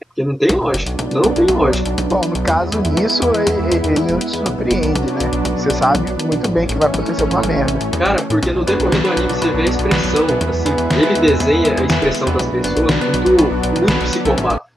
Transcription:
0.49 analog synth bass B1, analog synth pad F#3 B3 D4, kick, closed hi-hat
0.61 analog synth bass B1
0.74 analog synth bass F#1, closed hi-hat
0.86 analog synth bass B1, closed hi-hat
0.99 analog synth bass B1, kick, closed hi-hat
1.11 closed hi-hat
1.23 analog synth bass B1, closed hi-hat
1.36 analog synth bass B1, closed hi-hat
1.48 analog synth bass B1, kick, closed hi-hat
1.61 analog synth bass B1
1.73 analog synth bass B1, closed hi-hat
1.85 analog synth bass B1, closed hi-hat
1.98 analog synth bass B1, kick, closed hi-hat
2.10 analog synth bass B1, closed hi-hat
2.23 closed hi-hat
2.35 analog synth bass B1, closed hi-hat
2.48 analog synth bass E2, analog synth pad G#3 E4, kick, closed hi-hat
2.60 analog synth bass E2
2.72 analog synth bass E2, closed hi-hat
2.85 analog synth bass E2, closed hi-hat
2.97 analog synth bass E2, kick, closed hi-hat
3.10 closed hi-hat
3.22 analog synth bass E2, closed hi-hat
3.34 analog synth bass E2, closed hi-hat
3.47 analog synth bass E2, kick, closed hi-hat
3.59 analog synth bass E2
3.72 analog synth bass E2, closed hi-hat
3.84 analog synth bass E2, closed hi-hat
3.96 analog synth bass E2, kick, closed hi-hat
4.09 analog synth bass E1, closed hi-hat
4.21 closed hi-hat
4.33 analog synth bass E2, closed hi-hat
4.46 analog synth bass B1, analog synth pad F#3 D4, kick, closed hi-hat
4.58 analog synth bass B1
4.71 analog synth bass F#1, closed hi-hat
4.83 analog synth bass B1, closed hi-hat
4.95 analog synth bass B1, kick, closed hi-hat
5.08 closed hi-hat
5.20 analog synth bass B1, closed hi-hat
5.33 analog synth bass B1, closed hi-hat
5.45 analog synth bass B1, kick, closed hi-hat
5.58 analog synth bass B1
5.70 analog synth bass B1, closed hi-hat
5.82 analog synth bass B1, closed hi-hat
5.95 analog synth bass B1, kick, closed hi-hat
6.07 analog synth bass B1, closed hi-hat
6.19 closed hi-hat
6.32 analog synth bass B1, closed hi-hat
6.44 analog synth bass A1, analog synth pad E3 A3 C#4, kick, closed hi-hat
6.57 analog synth bass A1
6.69 analog synth bass A1, closed hi-hat
6.81 analog synth bass A1, closed hi-hat
6.94 analog synth bass A1, kick, closed hi-hat
7.06 closed hi-hat
7.18 analog synth bass A1, closed hi-hat
7.31 analog synth bass A1, closed hi-hat
7.43 analog synth bass A1, kick, closed hi-hat
7.56 analog synth bass A1
7.68 analog synth bass A1, closed hi-hat
7.80 analog synth bass A1, closed hi-hat
7.93 analog synth bass E2, kick, closed hi-hat
8.05 analog synth bass A1, closed hi-hat
8.18 closed hi-hat
8.30 analog synth bass A2, closed hi-hat
8.43 analog synth bass B1, analog synth pad F#3 B3 D4, kick, closed hi-hat
8.55 analog synth bass B1
8.67 analog synth bass F#1, grand piano B3 D4 F#4 B4, closed hi-hat
8.80 analog synth bass B1, closed hi-hat
8.92 analog synth bass B1, kick, snare, closed hi-hat
9.04 grand piano B3 D4 F#4 B4, closed hi-hat
9.17 analog synth bass B1, closed hi-hat
9.29 analog synth bass B1, closed hi-hat
9.42 analog synth bass B1, grand piano B3 D4 F#4 B4, kick, closed hi-hat
9.54 analog synth bass B1
9.66 analog synth bass B1, closed hi-hat
9.79 analog synth bass B1, closed hi-hat
9.91 analog synth bass B1, grand piano B3 D4 F#4 B4, kick, snare, closed hi-hat
10.04 analog synth bass B1, closed hi-hat
10.16 closed hi-hat
10.28 analog synth bass B1, grand piano B3 E4 G#4 B4, closed hi-hat
10.41 analog synth bass E2, analog synth pad G#3 E4, kick, closed hi-hat
10.53 analog synth bass E2
10.66 analog synth bass E2, grand piano B3 E4 G#4 B4, closed hi-hat
10.78 analog synth bass E2, closed hi-hat
10.90 analog synth bass E2, kick, snare, closed hi-hat
11.03 grand piano B3 E4 G#4 B4, closed hi-hat
11.15 analog synth bass E2, closed hi-hat
11.28 analog synth bass E2, closed hi-hat
11.40 analog synth bass E2, grand piano B3 E4 G#4 B4, kick, closed hi-hat
11.53 analog synth bass E2
11.65 analog synth bass E2, closed hi-hat
11.77 analog synth bass E2, closed hi-hat
11.90 analog synth bass E2, grand piano B3 E4 G#4 B4, kick, snare, closed hi-hat
12.02 analog synth bass E1, closed hi-hat
12.15 closed hi-hat
12.27 analog synth bass E2, grand piano B3 D4 F#4 B4, closed hi-hat
12.39 analog synth bass B1, analog synth pad F#3 B3 D4, kick, closed hi-hat
12.52 analog synth bass B1
12.64 analog synth bass F#1, grand piano B3 D4 F#4 B4, closed hi-hat
12.77 analog synth bass B1, closed hi-hat
12.89 analog synth bass B1, kick, snare, closed hi-hat
13.01 grand piano B3 D4 F#4 B4, closed hi-hat
13.14 analog synth bass B1, closed hi-hat
13.26 analog synth bass B1, closed hi-hat
13.39 analog synth bass B1, grand piano B3 D4 F#4 B4, kick, closed hi-hat
13.51 analog synth bass B1
13.63 analog synth bass B1, closed hi-hat
13.76 analog synth bass B1, closed hi-hat
13.88 analog synth bass B1, grand piano B3 D4 F#4 B4, kick, snare, closed hi-hat
14.00 analog synth bass B1, closed hi-hat
14.13 closed hi-hat
14.25 analog synth bass B1, grand piano A3 C#4 E4 A4, closed hi-hat
14.38 analog synth bass A1, analog synth pad E3 A3 C#4, kick, closed hi-hat
14.50 analog synth bass A1, closed hi-hat

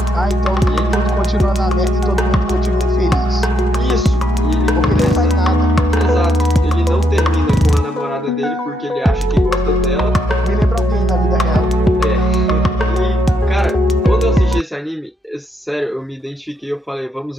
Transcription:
Already playing: ambient pad G#3 A3 F#4, synth texture G#4 G#5
0.00 sub bass B1
0.07 closed hi-hat
0.31 synth pluck F#4, closed hi-hat
0.46 percussion blips
0.57 percussion blips
0.62 synth pluck F#4, kick, closed hi-hat
0.67 percussion blips
0.78 closed hi-hat, percussion blips
0.93 synth pluck F#5, cross-stick, closed hi-hat
1.09 closed hi-hat
1.25 closed hi-hat
1.40 synth pluck F#4, kick, closed hi-hat
1.56 closed hi-hat
1.71 synth pluck F#4, closed hi-hat, percussion blips
1.87 closed hi-hat
2.03 synth pluck F#5, closed hi-hat
2.18 cross-stick, closed hi-hat
2.34 kick, percussion blips
2.49 sub bass B1, synth pluck F#4, closed hi-hat
2.65 closed hi-hat
2.81 synth pluck F#4, closed hi-hat
3.12 synth pluck F#5, kick, closed hi-hat, percussion blips
3.43 cross-stick, closed hi-hat
3.59 synth pluck F#4, closed hi-hat
3.74 closed hi-hat, percussion blips
3.90 synth pluck F#4, closed hi-hat, percussion blips
4.05 sub bass B1, ambient pad A3 B3 D#4, kick, closed hi-hat
4.21 synth pluck B5, closed hi-hat, percussion blips
4.37 closed hi-hat
4.53 closed hi-hat
4.68 synth pluck B4, cross-stick, closed hi-hat
4.84 kick, percussion blips
4.88 kick
4.92 kick
4.96 synth pluck B4, kick, closed hi-hat
4.99 sub bass D#2, kick, closed hi-hat
5.03 kick, closed hi-hat
5.06 kick, closed hi-hat
5.08 closed hi-hat
5.11 kick, closed hi-hat
5.13 closed hi-hat
5.15 closed hi-hat
5.31 synth pluck B5, closed hi-hat
5.46 percussion blips
5.78 synth pluck B4, kick, closed hi-hat, percussion blips
5.93 cross-stick, closed hi-hat
5.97 cross-stick
6.01 cross-stick, closed hi-hat
6.05 synth pluck B4, cross-stick
6.09 cross-stick
6.13 cross-stick
6.17 cross-stick
6.21 cross-stick, closed hi-hat
6.30 closed hi-hat
6.35 closed hi-hat
6.40 synth pluck B5, closed hi-hat
6.45 closed hi-hat
6.51 closed hi-hat
6.56 kick, closed hi-hat
6.71 closed hi-hat, percussion blips
6.87 synth pluck B4, closed hi-hat
7.03 closed hi-hat
7.18 synth pluck B4, cross-stick, closed hi-hat
7.26 percussion blips
7.34 closed hi-hat
7.49 sub bass D#2, synth pluck B5, kick, closed hi-hat
7.53 kick, closed hi-hat
7.57 kick, closed hi-hat
7.61 kick, closed hi-hat
7.65 kick, closed hi-hat
7.69 kick, closed hi-hat
7.73 kick, closed hi-hat
7.77 kick, closed hi-hat
7.96 synth pluck B4
8.28 synth pluck B3
8.43 synth pluck F#5
8.59 synth pluck B4
8.90 synth pluck B4
9.04 sub bass F#1, ambient pad F#3 A3 F#4, synth keys A4, kick
9.21 closed hi-hat
9.37 synth pluck F#4, kick
9.51 synth keys C#5, closed hi-hat, percussion blips
9.68 synth pluck F#4
9.84 closed hi-hat
9.98 sub bass B1, synth keys D#5, synth pluck F#5, percussion blips
10.15 kick, closed hi-hat, percussion blips
10.29 synth keys C#5, cross-stick
10.46 synth pluck F#4, closed hi-hat
10.62 kick
10.78 synth pluck F#4, closed hi-hat
10.92 synth keys G#4
11.09 synth pluck F#5, closed hi-hat
11.40 closed hi-hat, percussion blips
11.47 synth keys B4
11.54 synth pluck F#4, synth keys A4, kick
11.71 closed hi-hat
11.87 synth pluck F#4, kick
12.01 synth keys C#5, closed hi-hat, percussion blips
12.18 synth pluck F#5
12.34 closed hi-hat
12.48 sub bass B1, synth keys D#5, percussion blips
12.65 synth pluck F#4, kick, percussion blips
12.79 synth keys C#5, cross-stick
12.96 synth pluck F#4, closed hi-hat
13.28 synth pluck F#5, kick, closed hi-hat
13.42 sub bass C#2, synth keys G#4
13.59 closed hi-hat
13.64 closed hi-hat
13.69 closed hi-hat
13.74 sub bass C#2, synth pluck F#4
13.90 closed hi-hat
14.04 sub bass B1, ambient pad A3 B3 D#4, synth pluck B4, synth keys C#5, kick
14.21 closed hi-hat
14.37 synth pluck B5, kick
14.51 synth keys B4, closed hi-hat

